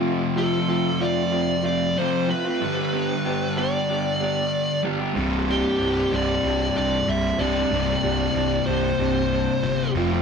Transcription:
<<
  \new Staff \with { instrumentName = "Lead electric guitar" } { \time 4/4 \key f \lydian \tempo 4 = 94 r8 a'4 d''4 d''8 c''8 b'8~ | b'4. d''2 r8 | r8 g'4 d''4 d''8 e''8 d''8~ | d''4. c''2 r8 | }
  \new Staff \with { instrumentName = "Clean electric guitar" } { \time 4/4 \key f \lydian r8 <f a c' f'>16 r16 <f a c' f'>16 r16 <f a c' f'>16 r16 <f a c' f'>16 r16 <f a c' f'>16 r8. <f a c' f'>16 <f a c' f'>16 | r8 <g b d' g'>16 r16 <g b d' g'>16 r16 <g b d' g'>16 r16 <g b d' g'>16 r16 <g b d' g'>16 r8. <g b d' g'>16 <g b d' g'>16 | r8 <g, c g d'>16 r16 <g, c g d'>16 r16 <g, c g d'>16 r16 <g, c g d'>16 r16 <g, c g d'>16 r8. <g, c g d'>16 <g, c g d'>16 | r8 <g, c g d'>16 r16 <g, c g d'>16 r16 <g, c g d'>16 r16 <g, c g d'>16 r16 <g, c g d'>16 r8. <f a c' f'>16 <f a c' f'>16 | }
  \new Staff \with { instrumentName = "Distorted electric guitar" } { \clef bass \time 4/4 \key f \lydian <f, c f>2. <f, c f>8 r8 | <g, d g>2.~ <g, d g>8 <g, d g>8 | <c, g, c>2.~ <c, g, c>8 <c, g, c>8 | <c, g, c>2.~ <c, g, c>8 <f, c f>8 | }
  \new Staff \with { instrumentName = "Picked electric bass" } { \clef bass \time 4/4 \key f \lydian r1 | r1 | c,,4 c,,8 c,,8 c,,8 c,,8 c,,8 c,,8 | c,,8 c,,8 c,,8 c,,8 c,,4 g,,8 f,,8 | }
>>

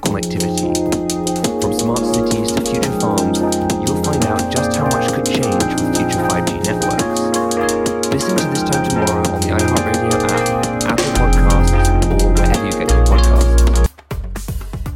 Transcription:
<<
  \new Staff \with { instrumentName = "Tine electric piano" } { \time 4/4 \key f \minor \tempo 4 = 173 <f ees' aes' g''>4 <f ees' aes' g''>8. <f ees' aes' g''>4.~ <f ees' aes' g''>16 <f ees' aes' g''>8 | <bes f' aes' des''>4 <bes f' aes' des''>8. <bes f' aes' des''>4.~ <bes f' aes' des''>16 <bes f' aes' des''>8 | <f ees' aes' g''>4 <f ees' aes' g''>8. <f ees' aes' g''>4.~ <f ees' aes' g''>16 <f ees' aes' g''>8 | <bes aes' c'' d'' g''>4 <bes aes' c'' d'' g''>8. <bes aes' c'' d'' g''>4.~ <bes aes' c'' d'' g''>16 <bes aes' c'' d'' g''>8 |
<f ees' aes' g''>4 <f ees' aes' g''>8. <f ees' aes' g''>4.~ <f ees' aes' g''>16 <f ees' aes' g''>8 | <bes f' aes' des''>4 <bes f' aes' des''>8. <bes f' aes' des''>4.~ <bes f' aes' des''>16 <bes f' aes' des''>8 | <f ees' aes' g''>4 <f ees' aes' g''>8. <f ees' aes' g''>4.~ <f ees' aes' g''>16 <f ees' aes' g''>8 | <bes aes' c'' d'' g''>4 <bes aes' c'' d'' g''>8. <bes aes' c'' d'' g''>4.~ <bes aes' c'' d'' g''>16 <bes aes' c'' d'' g''>8 |
<f ees' aes' g''>4 <f ees' aes' g''>8. <f ees' aes' g''>4.~ <f ees' aes' g''>16 <f ees' aes' g''>8 | <bes f' aes' des''>4 <bes f' aes' des''>8. <bes f' aes' des''>4.~ <bes f' aes' des''>16 <bes f' aes' des''>8 | }
  \new Staff \with { instrumentName = "Ambient pad" } { \time 4/4 \key f \minor << { aes'1 | bes'1 | aes'1~ | aes'1~ |
aes'1 | bes'1 | aes'1~ | aes'1~ |
aes'1 | bes'1 | } \\ { <f, ees'>1 | <aes des'>1 | <f, ees'>1 | <bes, c' d'>1 |
<f, ees'>1 | <aes des'>1 | <f, ees'>1 | <bes, c' d'>1 |
ees'1 | <aes des'>1 | } >> }
  \new Staff \with { instrumentName = "Detuned saw bass" } { \clef bass \time 4/4 \key f \minor r1 | r1 | r1 | r1 |
r1 | r1 | r1 | r1 |
f,,1 | r4 bes,,2. | }
  \new DrumStaff \with { instrumentName = "Drums" } \drummode { \time 4/4 <hh bd>8 hh8 hh8 hh8 hh8 <hh bd>8 hh8 hh16 hh16 | <hh bd>8 hh8 hh8 hh8 hh8 <hh bd>8 hh16 bd16 hh16 hh16 | <hh bd>8 hh8 hh8 hh8 hh8 <hh bd>8 hh8 hh16 hh16 | <hh bd>8 <hh bd>8 hh8 hh8 hh8 <hh bd>8 hh16 bd16 hh16 hh16 |
<hh bd>8 hh8 hh8 hh8 hh8 <hh bd>8 hh8 hh16 hh16 | <hh bd>8 hh8 hh8 hh8 hh8 <hh bd>8 hh16 bd16 hh16 hh16 | <hh bd>8 hh8 hh8 hh8 hh8 <hh bd>8 hh8 hh16 hh16 | <hh bd>8 <hh bd>8 hh16 hh16 hh16 hh16 hh8 <hh bd>8 hh16 bd16 <hh sn>16 hh16 |
<hh bd>8 hh8 hh8 hh8 hh8 <hh bd>8 hh8 hh16 hh16 | <hh bd>8 hh8 hh8 hh8 hh8 <hh bd>8 hh16 bd16 hh8 | }
>>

